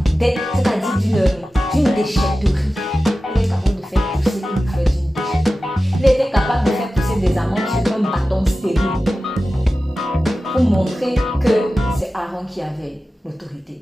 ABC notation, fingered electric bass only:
X:1
M:4/4
L:1/16
Q:"Swing 16ths" 1/4=100
K:Dblyd
V:1 name="Fingered electric bass" clef=bass
E,,2 z ^F,, z2 G,,2 z3 E,, z2 D,, C,, | D,,2 z E,, z2 _G,,2 z3 D,, z2 _C,, =C,, | D,,2 z E,, z2 _G,,2 z3 D,, z2 _C,, =G,,, | A,,,2 z B,,, z2 C,,2 z3 A,,, z2 _G,,, C,, |
D,,2 z E,, z2 F,,2 z3 D,, z2 _C,, =C,, |]